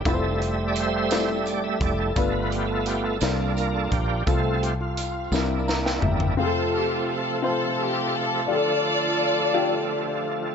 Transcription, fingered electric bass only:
X:1
M:6/8
L:1/8
Q:3/8=57
K:F
V:1 name="Fingered electric bass" clef=bass
F,,,4- F,,, F,,, | G,,,3 C,,2 B,,, | C,,3 C,,2 G,,, | z6 |
z6 |]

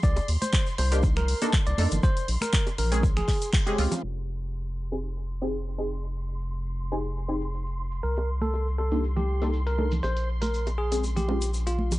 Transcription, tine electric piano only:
X:1
M:4/4
L:1/16
Q:"Swing 16ths" 1/4=120
K:Fm
V:1 name="Tine electric piano"
=d2 z c2 z c2 z B3 z d2 z | c2 z B2 z B2 z A3 z G2 z | z16 | z16 |
B2 z =A2 z A2 z G3 z B2 z | c2 z B2 z A2 z G3 z F2 z |]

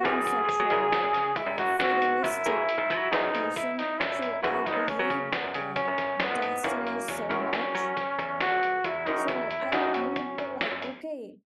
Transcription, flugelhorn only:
X:1
M:5/4
L:1/8
Q:1/4=136
K:F#mix
V:1 name="Flugelhorn"
G6 E F F2 | E4 D2 E D E2 | F D C2 B, z C2 B,2 | A,2 C6 F2 |
E D E2 D C4 z |]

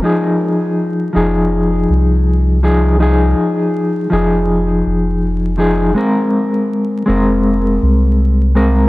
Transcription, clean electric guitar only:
X:1
M:4/4
L:1/8
Q:"Swing 16ths" 1/4=81
K:Fm
V:1 name="Clean electric guitar"
[F,EA]3 [F,EA]4 [F,EA] | [F,EA]3 [F,EA]4 [F,EA] | [A,CB]3 [A,CB]4 [A,CB] |]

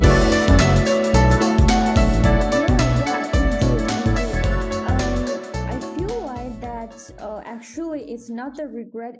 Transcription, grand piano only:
X:1
M:4/4
L:1/8
Q:"Swing 16ths" 1/4=109
K:Bm
V:1 name="Grand piano"
d d e c A2 f e | d d e f d2 f e | c c d c A2 f e | d c2 A B3 z |]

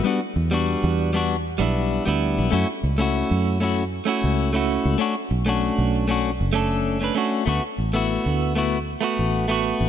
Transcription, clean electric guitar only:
X:1
M:4/4
L:1/16
Q:"Swing 16ths" 1/4=97
K:D
V:1 name="Clean electric guitar"
[G,B,DF] z2 [G,B,DF]4 [G,B,DF] z2 [G,B,DE]3 [G,B,DE]3 | [A,CEF] z2 [A,CEF]4 [A,CEF] z2 [A,CEF]3 [A,CEF]3 | [A,CDF] z2 [A,CDF]4 [A,CDF] z2 [A,CDA]3 [A,CDB] [A,CDF]2 | [A,B,EF] z2 [A,B,EF]4 [A,B,EF] z2 [A,B,EF]3 [A,B,EF]3 |]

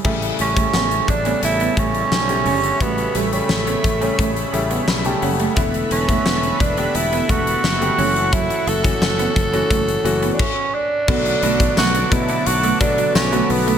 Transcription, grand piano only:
X:1
M:4/4
L:1/16
Q:1/4=87
K:Amix
V:1 name="Grand piano"
z16 | z12 b a f2 | z16 | z16 |
z16 |]
V:2 name="Grand piano"
[C,G,A,E]3 [C,G,A,E]3 z [C,G,A,B,]3 [C,G,A,E]3 [C,G,A,G]3 | [C,G,A,F]3 [C,G,A,C]3 z [C,G,A,C]3 [C,G,A,E]3 [C,G,A,G]3 | [D,A,B,E]3 [D,A,B,E]3 z [D,A,B,G]3 [D,A,B,E]3 [D,A,B,G] [E,A,CF]2- | [E,A,CF]2 z [E,A,CF]3 z [E,A,CF]3 [E,A,CF]2 z4 |
[D,F,A,B,F]2 [D,F,A,B,F]3 z [D,F,A,B,E]3 z [D,F,A,B,F]3 [D,F,A,B,F]3 |]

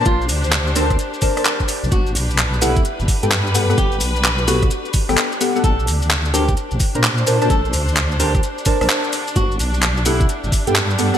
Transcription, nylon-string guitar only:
X:1
M:4/4
L:1/8
Q:"Swing 16ths" 1/4=129
K:G
V:1 name="Nylon-string guitar"
=F z2 C z4 | F z2 E z4 | G z2 F z4 | A z2 G z4 |
A z2 G z4 | F z2 E z4 |]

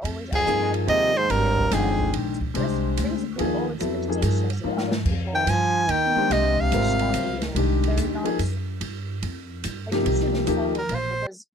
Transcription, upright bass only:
X:1
M:3/4
L:1/8
Q:"Swing" 1/4=144
K:Fdor
V:1 name="Upright bass" clef=bass
F,,2 G,,2 E,,2 | A,,,2 G,,,2 B,,,2 | C,,2 D,,2 E,,2 | F,,2 G,,2 A,,2 |
F,,2 G,,2 E,, z | C,,2 A,,,2 _D,,2 | C,,2 E,, z _G,,2 | G,,2 F,,2 G,,2 |
[K:Cm] C,,2 E,,2 B,,,2 |]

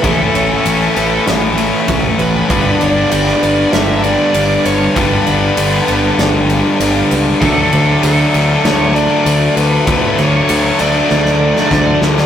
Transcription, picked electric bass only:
X:1
M:4/4
L:1/8
Q:1/4=98
K:Glyd
V:1 name="Picked electric bass" clef=bass
A,,, A,,, A,,, A,,, A,,,2 A,,, A,,, | G,,, G,,, G,,, G,,, G,,,2 G,,, G,,, | G,,, G,,, G,,, G,,, G,,,2 G,,, C,, | D,, D,, D,, D,, D,,2 D,, D,, |
D,, D,, D,, D,, D,,2 D,, D,, |]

